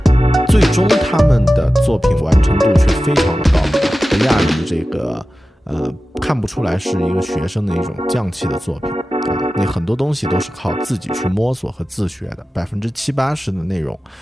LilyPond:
<<
  \new Staff \with { instrumentName = "Synth pluck" } { \time 4/4 \key b \minor \tempo 4 = 106 r8 fis''16 r8. d''16 r16 d''16 r16 d''16 r16 cis''16 r16 b'16 r16 | r8 cis''16 r8. b'16 r8. cis''16 r4 r16 | r1 | r1 |
r1 | }
  \new Staff \with { instrumentName = "Tonewheel organ" } { \time 4/4 \key b \minor <b d' fis' a'>8. <b d' fis' a'>8. <b d' fis' a'>8 r2 | <d' e' fis' a'>8. <d' e' fis' a'>8. <d' e' fis' a'>8 r4. <d' e' fis' a'>16 r16 | <b d' fis' a'>8. <b d' fis' a'>16 r4 <b d' fis' a'>16 r8 <b d' fis' a'>16 r8 <b d' fis' a'>16 r16 | <ais cis' fis' ais'>8. <ais cis' fis' ais'>16 r8 <ais cis' fis' ais'>16 r16 <ais cis' fis' ais'>16 r8 <ais cis' fis' ais'>16 r8 <ais cis' fis' ais'>16 r16 |
<b d' fis' a'>8. <b d' fis' a'>16 r4 <b d' fis' a'>16 r8 <b d' fis' a'>16 r8 <b d' fis' a'>16 r16 | }
  \new Staff \with { instrumentName = "Upright bass" } { \clef bass \time 4/4 \key b \minor b,,8 r16 a,,8. r8 b,,8. b,,8 r16 a,,16 r16 | d,8 r16 d,8 r16 e,16 r16 d,8 r4 d,16 r16 | r1 | r1 |
r1 | }
  \new DrumStaff \with { instrumentName = "Drums" } \drummode { \time 4/4 <hh bd>8 hh16 bd16 <hh sn>8 <hh sn>8 <hh bd>8 hh8 hh8 hh8 | <hh bd>8 hh16 bd16 <hh sn>8 <hh sn>8 \tuplet 3/2 { <hh bd sn>16 sn16 sn16 <hh sn>16 sn16 sn16 <hh sn>16 sn16 sn16 <hh sn>16 sn16 sn16 } | r4 r4 r4 r4 | r4 r4 r4 r4 |
r4 r4 r4 r4 | }
>>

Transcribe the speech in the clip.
最终他们的作品完成度却非常的高啊，不亚于这个呃看不出来是一个学生的一种匠气的作品啊。你很多东西都是靠自己去摸索和自学的，百分之七八十的内容